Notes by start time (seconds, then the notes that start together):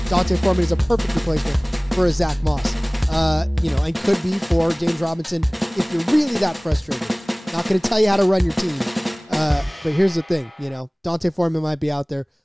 0.05 F#1, snare, closed hi-hat
0.15 snare, closed hi-hat
0.25 C#2, snare
0.34 snare, closed hi-hat
0.43 snare, closed hi-hat
0.53 snare
0.61 snare, closed hi-hat
0.79 F#1, kick, closed hi-hat
0.90 closed hi-hat
0.99 snare, closed hi-hat
1.08 snare
1.17 snare, closed hi-hat
1.26 closed hi-hat
1.36 snare, open hi-hat
1.45 snare
1.54 F#1, kick, closed hi-hat
1.64 snare
1.73 F#1, snare, closed hi-hat
1.91 snare, closed hi-hat
2.10 closed hi-hat
2.28 F#1, closed hi-hat
2.46 kick, closed hi-hat
2.57 snare
2.65 snare, closed hi-hat
2.75 snare
2.83 snare, closed hi-hat
2.93 snare
3.02 F#1, kick, closed hi-hat
3.12 snare
3.21 C#2
3.58 kick, closed hi-hat
3.67 snare
3.77 kick, closed hi-hat
3.86 closed hi-hat
3.95 snare, closed hi-hat
4.04 snare
4.13 snare, closed hi-hat
4.23 closed hi-hat
4.32 snare, open hi-hat
4.42 snare
4.51 kick, closed hi-hat
4.59 snare
4.69 snare, closed hi-hat
4.87 snare, closed hi-hat
5.06 closed hi-hat
5.24 closed hi-hat
5.43 kick, closed hi-hat
5.53 snare
5.61 snare, closed hi-hat
5.71 snare
5.79 snare, closed hi-hat
5.90 snare
5.99 snare, closed hi-hat
6.08 snare, closed hi-hat
6.17 snare
6.27 snare, closed hi-hat
6.35 snare, closed hi-hat
6.46 snare
6.54 snare, closed hi-hat
6.72 kick, closed hi-hat
6.82 closed hi-hat
6.91 snare, closed hi-hat
7.01 snare
7.10 snare, closed hi-hat
7.20 closed hi-hat
7.28 snare, closed hi-hat
7.38 closed hi-hat
7.47 snare, open hi-hat
7.57 snare
7.65 snare, closed hi-hat
7.84 snare, closed hi-hat
8.03 closed hi-hat
8.12 snare
8.21 closed hi-hat
8.39 kick, closed hi-hat
8.49 snare
8.57 snare, closed hi-hat
8.68 snare
8.76 closed hi-hat
8.80 snare, closed hi-hat
8.86 snare, closed hi-hat
8.95 snare, closed hi-hat
9.05 snare, closed hi-hat
9.33 snare, closed hi-hat
9.42 snare
9.50 F#1, kick, crash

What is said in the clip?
D'Onta Foreman is a perfect replacement for a Zack Moss. Uh, you know, and could be for James Robinson if you're really that frustrated. Not going to tell you how to run your team. Uh, but here's the thing, you know, D'Onta Foreman might be out there.